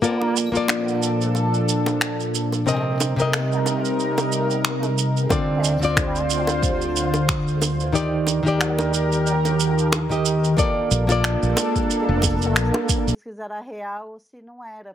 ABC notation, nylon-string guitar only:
X:1
M:4/4
L:1/16
Q:"Swing 16ths" 1/4=91
K:Bb
V:1 name="Nylon-string guitar"
[B,FAd]3 [B,FAd]12- [B,FAd] | [C,CBe]3 [C,CBe]12- [C,CBe] | [D,CFd]3 [D,CFd]12- [D,CFd] | [E,EGd]3 [E,EGd]8- [E,EGd]2 [E,EGe]3 |
[B,FAd]3 [B,FAd]12- [B,FAd] |]